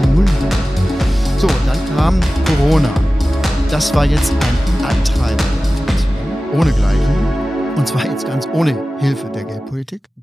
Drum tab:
CC |----------------|----------------|----------------|------x---------|
HH |xxoxxooxxxoxxxox|xxoxxxoxx-oxx-ox|xxoxxooxxxoxxxox|----------------|
CP |--x-x---x---x---|--x-x-------x---|--x-x---x---x---|----------------|
SD |----------------|----------------|----------------|o---------------|
CG |o--o--Oo--o--o--|o--o--Oo--o--o--|o--o--Oo--o--o--|----------------|
BD |o---o---o---o---|o---o---o---o---|o---o---o---o---|o-----o---------|

CC |----------------|
HH |----------------|
CP |----------------|
SD |----------------|
CG |----------------|
BD |----------------|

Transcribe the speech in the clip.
Null waren. So, und dann kam Corona. Das war jetzt ein Antreiber der Inflation, ohnegleichen. Und zwar jetzt ganz ohne Hilfe der Geldpolitik.